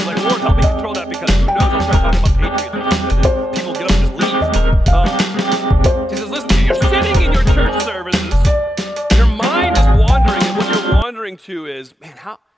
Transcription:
Already playing: G#5
0.12 G#3 C4, tabla na
0.17 D#4 G4, snare
0.30 snare, closed hi-hat
0.49 F1, kick, tabla na, tabla ge
0.62 D#5, kick, closed hi-hat, tabla na
0.82 tabla na
0.95 closed hi-hat
1.14 closed hi-hat, tabla na
1.27 F1, snare, closed hi-hat, tabla na
1.47 G5, tabla na
1.58 G#3 C4 D#4 G4, kick, closed hi-hat
1.79 snare, tabla na, tabla ge
1.91 D#1 G#3 C4 D#4 A#4, kick, closed hi-hat, tabla na
2.12 snare, tabla na, tabla ge
2.25 F1, kick, closed hi-hat
2.42 G#3 C4 D#4 G4, tabla na
2.58 closed hi-hat, tabla na
2.73 G#3 C4
2.78 D#4 G4, tabla na
2.91 snare, closed hi-hat, tabla ge
3.10 F1, closed hi-hat, tabla na
3.23 C5, kick, closed hi-hat, tabla na
3.43 tabla na
3.56 snare, closed hi-hat
3.75 closed hi-hat, tabla na
3.88 F1, snare, closed hi-hat, tabla na
4.07 tabla na
4.19 G#3 C4 D#4 G4, snare, closed hi-hat
4.40 D#5, tabla na, tabla ge
4.52 D#1 G#3 C4 D#4 A#4, closed hi-hat, tabla na
4.73 kick, tabla na
4.86 F1 F5, kick, closed hi-hat
5.04 G#3 C4 D#4 G4, snare, tabla na
5.19 snare, closed hi-hat, tabla na
5.34 G#3 C4, tabla na
5.39 D#4 G4, snare
5.52 snare, closed hi-hat
5.70 F1, kick, tabla na, tabla ge
5.84 C5, kick, closed hi-hat, tabla na
6.03 tabla na
6.17 closed hi-hat
6.36 closed hi-hat, tabla na
6.49 F1, snare, closed hi-hat
6.68 C5, tabla na
6.81 G#3 C4 D#4 G4, kick, closed hi-hat
7.00 snare, tabla na, tabla ge
7.13 D#1 G#3 C4 D#4 A#4, kick, closed hi-hat, tabla na
7.33 snare, tabla na, tabla ge
7.45 F1 G#3 C4 D#4 A#4, kick, closed hi-hat
7.65 G#3 C4 D#4, tabla na
7.69 G#4
7.80 closed hi-hat, tabla na
7.99 tabla na
8.12 snare, closed hi-hat, tabla ge
8.31 F1, closed hi-hat, tabla na
8.45 D5, kick, closed hi-hat, tabla na
8.64 tabla na
8.77 snare, closed hi-hat
8.96 closed hi-hat, tabla na
9.10 A#1, snare, closed hi-hat, tabla na
9.30 tabla na
9.41 G#3 C4 D4 F4, snare, closed hi-hat
9.62 F5, tabla na, tabla ge
9.74 G#1 G#3 C4 D4 G#4, closed hi-hat, tabla na
9.94 kick, tabla na
10.08 A#1 G5, kick, closed hi-hat
10.25 G#3 C4 D4 F4, snare, tabla na
10.40 snare, closed hi-hat, tabla na
10.55 G#3 C4
10.59 D4 F4, snare, tabla na
10.73 snare, closed hi-hat
10.92 A#1, kick, tabla na, tabla ge

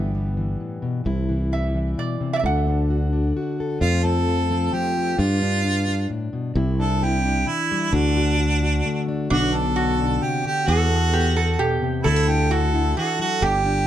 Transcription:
Already playing: G1 G2 E3 G3 B3 G4
0.15 G3
0.37 E3
0.60 A2
0.82 B2
1.05 C2 C3 E4
1.29 E3
1.52 G3 E5
1.75 E3
1.98 B2 D5
2.21 C3
2.33 D5 E5
2.39 E5
2.44 D2 D3 A4 F#5
2.67 D4
2.90 F#4
3.13 D4
3.37 F#4
3.60 A4
3.81 F2 F3 A3 C4 F4
4.03 C4 A4
4.28 F4
4.51 C4
4.73 F3 G4
4.97 A3
5.18 G2 D4 F4
5.42 D4
5.65 D4
5.89 D4
6.10 A2
6.33 B2
6.55 C2 C3 E4
6.80 D4 A4
7.03 E4 G4
7.25 D4
7.47 E3 E4
7.72 G3
7.93 D2 D3 D4 F#4
8.17 F#4
8.40 F#4
8.63 F#4
8.86 A3
9.08 D4
9.30 B1 B2 D3 B3 D4 F#4
9.54 D4 A4
9.76 F#4
10.00 D4
10.22 C3 G4
10.44 D3 G4
10.67 E2 B3 F#4 A4
10.91 B3
11.13 B3 G4
11.36 B3 A4
11.59 B2 G4
11.82 C3
12.04 D2 D3 B3 E4 A4
12.16 D4
12.28 E4 G4
12.51 E4 F#4 A4
12.74 E4
12.97 E3 F#4 A4
13.19 F#3 F#4
13.42 G1 G2 D4 G4
13.66 D4

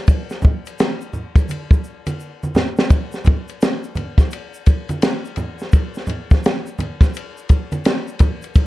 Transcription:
0.07 kick, ride, shaker
0.30 snare, shaker
0.42 kick, low conga, shaker
0.66 ride, shaker
0.79 snare, hi-hat pedal, ride, shaker
1.01 shaker
1.13 low conga, shaker
1.36 kick, ride, shaker
1.49 ride, high conga, shaker
1.71 kick, shaker
1.84 shaker
2.07 ride, high conga, shaker
2.20 shaker
2.43 high conga, shaker
2.55 snare, low conga, shaker
2.77 snare, shaker
2.90 kick, ride, shaker
3.12 snare, shaker
3.25 kick, ride, low conga, shaker
3.48 ride, shaker
3.61 snare, hi-hat pedal, ride, shaker
3.83 shaker
3.95 ride, high conga, low conga, shaker
4.18 kick, snare, ride, shaker
4.31 ride, shaker
4.54 shaker
4.66 kick, ride, shaker
4.89 ride, high conga, shaker
5.02 snare, hi-hat pedal, ride, shaker
5.25 shaker
5.36 ride, low conga, shaker
5.59 snare, shaker
5.72 kick, ride, shaker
5.94 snare, shaker
6.07 ride, low conga, shaker
6.31 kick, snare, shaker
6.44 snare, hi-hat pedal, ride, shaker
6.66 shaker
6.79 ride, high conga, low conga, shaker
7.01 kick, snare, ride, shaker
7.14 ride, shaker
7.37 shaker
7.49 kick, ride, shaker
7.72 ride, high conga, shaker
7.85 snare, hi-hat pedal, ride, shaker
8.08 shaker
8.19 kick, ride, low conga, shaker
8.42 ride, shaker
8.55 kick, ride, shaker

